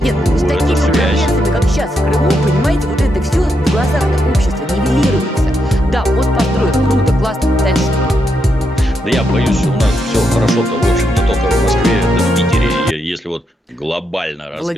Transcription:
Already playing: analog synth bass D2, analog synth pad D3 D4 F4 A4 B4, synth arpeggio sound G4
0.09 closed hi-hat
0.26 analog synth bass D2, synth arpeggio sound G3, kick, closed hi-hat
0.60 analog synth bass D2, synth arpeggio sound D4, closed hi-hat
0.77 closed hi-hat
0.94 analog synth bass D2, synth arpeggio sound G3, snare, closed hi-hat
1.11 analog synth bass D2
1.28 analog synth bass A1, synth arpeggio sound F4, closed hi-hat
1.45 closed hi-hat
1.62 analog synth bass D2, synth arpeggio sound G3, kick, closed hi-hat
1.79 closed hi-hat
1.96 analog synth bass D2, synth arpeggio sound G4, closed hi-hat
2.13 analog synth bass D2, closed hi-hat
2.30 analog synth bass D2, synth arpeggio sound G3, snare, closed hi-hat
2.47 closed hi-hat
2.64 analog synth bass D2, synth arpeggio sound D4, kick, closed hi-hat
2.81 closed hi-hat
2.98 analog synth bass D2, synth arpeggio sound G3, kick, closed hi-hat
3.33 analog synth bass D2, synth arpeggio sound F4, kick, closed hi-hat
3.50 closed hi-hat
3.67 analog synth bass D2, synth arpeggio sound G3, snare, closed hi-hat
3.84 analog synth bass D2, closed hi-hat
4.01 analog synth bass D2, synth arpeggio sound G4, closed hi-hat
4.18 closed hi-hat
4.35 analog synth bass C2, analog synth pad C3 C4 D#4 G4 A#4, synth arpeggio sound G3, kick, closed hi-hat
4.69 analog synth bass C2, synth arpeggio sound C4, closed hi-hat
4.86 analog synth bass C2, closed hi-hat
5.03 analog synth bass G1, synth arpeggio sound G3, snare, closed hi-hat
5.20 closed hi-hat
5.37 analog synth bass C2, synth arpeggio sound D#4, kick, closed hi-hat
5.54 closed hi-hat
5.71 analog synth bass C2, synth arpeggio sound G3, kick, closed hi-hat
6.05 analog synth bass C2, synth arpeggio sound G4, closed hi-hat
6.22 closed hi-hat
6.39 analog synth bass C2, synth arpeggio sound G3, snare, closed hi-hat
6.57 analog synth bass C2
6.74 analog synth bass G1, synth arpeggio sound C4, closed hi-hat
6.91 closed hi-hat
7.08 analog synth bass C2, synth arpeggio sound G3, kick, closed hi-hat
7.25 closed hi-hat
7.42 analog synth bass C2, synth arpeggio sound D#4, closed hi-hat
7.59 analog synth bass C2, closed hi-hat
7.76 analog synth bass C2, synth arpeggio sound G3, snare, closed hi-hat
7.93 closed hi-hat
8.10 analog synth bass C2, synth arpeggio sound G4, kick, closed hi-hat
8.27 closed hi-hat
8.44 analog synth bass C2, synth arpeggio sound G3, kick, closed hi-hat
8.61 closed hi-hat
8.78 analog synth bass C2, synth arpeggio sound C4, kick, closed hi-hat
8.95 closed hi-hat
9.12 analog synth bass C2, synth arpeggio sound G3, snare, closed hi-hat
9.29 analog synth bass C2, high tom
9.46 analog synth bass C2, synth arpeggio sound D#4, kick, closed hi-hat, mid tom
9.63 closed hi-hat, mid tom
9.80 analog synth bass A#1, analog synth pad C#3 A#3, synth arpeggio sound A#3, analog polysynth A#3 C4 C#4 F4 C5, kick, closed hi-hat, crash, shaker
9.97 closed hi-hat, shaker
10.14 analog synth bass A#1, synth arpeggio sound C#4, open hi-hat
10.31 analog synth bass A#1, closed hi-hat, shaker
10.48 analog synth bass A#2, synth arpeggio sound A#3, supersaw synth F4, fm electric piano F5, snare, closed hi-hat, shaker
10.66 closed hi-hat, shaker
10.83 analog synth bass A#1, analog polysynth A#3 C#4 F4 C5 C#5, synth arpeggio sound F4, kick, open hi-hat
11.00 closed hi-hat, shaker
11.17 analog synth bass A#1, synth arpeggio sound A#3, supersaw synth G4, fm electric piano G5, kick, closed hi-hat, shaker
11.34 closed hi-hat, shaker
11.51 analog synth bass A#1, synth arpeggio sound A#4, open hi-hat
11.68 supersaw synth G#4, fm electric piano G#5, closed hi-hat, shaker
11.85 analog synth bass A#1, synth arpeggio sound A#3, supersaw synth A#4, fm electric piano A#5, snare, closed hi-hat, shaker
12.02 analog synth bass A#1, closed hi-hat, shaker
12.19 analog synth bass F2, synth arpeggio sound C#4, open hi-hat
12.36 closed hi-hat, shaker
12.53 analog synth bass A#1, analog polysynth A#3 C4 C#4 F4 C5, synth arpeggio sound A#3, supersaw synth C5, fm electric piano C6, kick, closed hi-hat, shaker
12.70 snare, closed hi-hat, shaker
12.87 analog synth bass A#1, synth arpeggio sound F4, open hi-hat

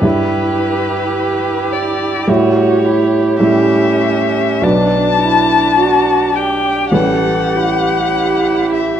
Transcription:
0.02 grand piano G2 G3 E4 E5, viola E4, cello G4, violin B4
1.73 violin D5
2.27 grand piano A2 G3 E4 E5, cello F#4, viola G4, violin C#5
2.85 cello E4
3.40 grand piano A2 G3 E4 E5, cello C#4, violin E5
4.61 grand piano B1 F#3 D4 B4, cello D4, viola D4, violin A5
5.20 cello E4
5.78 cello F#4
6.34 cello G4, violin G5
6.92 grand piano A1 G3 C#4 B4, viola G4, cello A4, violin F#5
7.55 cello E4
8.74 violin E5

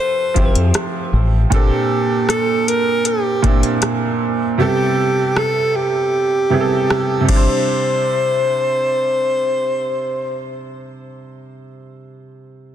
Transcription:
Already playing: grand piano F3 C4 E4 G4 A4
0.00 alto saxophone C5
0.34 fingered electric bass F1, grand piano F3 C4 E4 G4 C5, kick, closed hi-hat
0.55 fingered electric bass F2, closed hi-hat
0.74 cross-stick, closed hi-hat
1.13 fingered electric bass A1
1.50 grand piano A#2 A#3 C4 D4 A4, alto saxophone G4, kick, closed hi-hat
2.29 alto saxophone A4, cross-stick, closed hi-hat
2.68 alto saxophone A#4, closed hi-hat
3.05 alto saxophone G4, closed hi-hat
3.42 grand piano A#2 A#3 C4 D4 E4, kick, closed hi-hat
3.63 closed hi-hat
3.82 cross-stick, closed hi-hat
4.58 grand piano C3 G3 B3 E4 A4, alto saxophone G4
5.37 alto saxophone A4, cross-stick
5.76 alto saxophone G4
6.50 grand piano C3 G3 B3 E4 G#4
6.60 grand piano A4
6.90 cross-stick
7.21 grand piano C3
7.25 grand piano G3 D4, kick, crash
7.29 grand piano E4, alto saxophone C5
7.36 grand piano C5

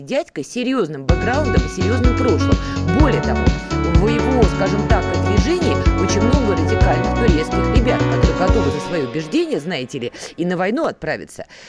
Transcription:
1.09 analog synth bass F#1, alto saxophone F#4, kick, closed hi-hat
1.21 closed hi-hat
1.33 analog synth bass F#1, closed hi-hat
1.45 alto saxophone F#4, closed hi-hat
1.57 analog synth bass F#1, kick, snare, closed hi-hat
1.70 closed hi-hat
1.80 analog synth bass F#1, alto saxophone F#4, snare, closed hi-hat
1.92 closed hi-hat
2.04 analog synth bass F#1, alto saxophone E4, kick, closed hi-hat
2.17 closed hi-hat
2.28 analog synth bass F#1, closed hi-hat
2.40 alto saxophone C#4, closed hi-hat
2.52 analog synth bass F#1, kick, snare, closed hi-hat
2.65 closed hi-hat
2.76 analog synth bass F#1, closed hi-hat
2.88 alto saxophone F#4, closed hi-hat
3.00 analog synth bass D2, grand piano F#3 A3 D4 A4, kick, closed hi-hat
3.12 closed hi-hat
3.23 analog synth bass D2, closed hi-hat
3.35 alto saxophone F#4, closed hi-hat
3.47 analog synth bass D2, kick, snare, closed hi-hat
3.59 closed hi-hat
3.71 analog synth bass D2, alto saxophone E4, closed hi-hat
3.84 closed hi-hat
3.95 analog synth bass D2, kick, closed hi-hat
4.07 alto saxophone D4, closed hi-hat
4.19 analog synth bass D2, grand piano D3 F#3 A3 A4, closed hi-hat
4.31 closed hi-hat
4.42 analog synth bass D2, alto saxophone C#4, kick, snare, closed hi-hat
4.54 closed hi-hat
4.66 analog synth bass D2, closed hi-hat
4.78 closed hi-hat
4.90 analog synth bass F#1, grand piano F#3 A3 C#4 A4, alto saxophone F#4, analog synth pad A4 C#5 F#5 C#6, kick, closed hi-hat
5.02 closed hi-hat
5.14 analog synth bass F#1, closed hi-hat
5.25 alto saxophone F#4, closed hi-hat
5.37 analog synth bass F#1, kick, snare, closed hi-hat
5.49 closed hi-hat
5.61 analog synth bass F#1, alto saxophone F#4, snare, closed hi-hat
5.75 closed hi-hat
5.85 analog synth bass F#1, alto saxophone E4, kick, closed hi-hat
5.98 closed hi-hat
6.09 analog synth bass F#1, grand piano F#3 A3 C#4 A4, closed hi-hat
6.21 alto saxophone C#4, closed hi-hat
6.33 analog synth bass F#1, kick, snare, closed hi-hat
6.45 closed hi-hat
6.57 analog synth bass F#1, closed hi-hat
6.69 alto saxophone F#4, closed hi-hat
6.81 analog synth bass B1, grand piano B2 F#3 C#4 D4 B4, analog synth pad B4 C#6, kick, closed hi-hat
6.93 closed hi-hat
7.04 analog synth bass B1, closed hi-hat
7.16 alto saxophone F#4, closed hi-hat
7.28 analog synth bass B1, kick, snare, closed hi-hat
7.40 closed hi-hat
7.51 analog synth bass B1, alto saxophone E4, closed hi-hat
7.64 closed hi-hat
7.76 analog synth bass B1, kick, closed hi-hat
7.88 alto saxophone D4, closed hi-hat
7.99 analog synth bass B1, grand piano B2 F#3 C#4 D4 B4, closed hi-hat
8.12 closed hi-hat
8.23 analog synth bass B1, alto saxophone C#4, kick, snare, closed hi-hat
8.36 closed hi-hat
8.47 analog synth bass F#1, analog synth pad F#3 F#4 A#4 C#5 C#6, grand piano F#3 A#3 C#4 A#4, alto saxophone C#4, kick, crash

